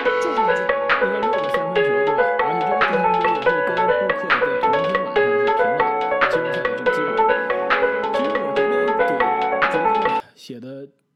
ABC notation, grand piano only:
X:1
M:4/4
L:1/16
Q:1/4=141
K:F#m
V:1 name="Grand piano"
B3 A B2 c3 B2 A c4 | G3 A B2 A3 c2 B A4 | B3 A B2 c3 B2 A c4 | G3 A B2 A3 c2 B4- B |
B3 A B2 c3 B2 A c4 | G3 A B2 A3 c2 B A4 |]